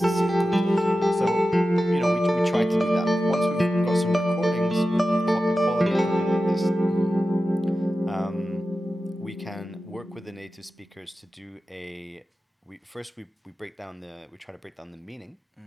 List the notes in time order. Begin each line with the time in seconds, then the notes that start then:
Already playing: F3 G3 C4 G4
0.04 A4
0.29 G4
0.53 G3
0.78 A4
1.02 G4
1.27 A4
1.53 F3
1.78 A4
2.03 D5
2.29 A4
2.54 A3
2.81 D5
3.07 A4
3.33 D5
3.60 F3
3.88 A4
4.15 D5
4.43 A4
4.71 A3
5.00 D5
5.28 A4
5.57 D5
5.81 F3
5.86 G3
5.91 C4
5.95 G4 A4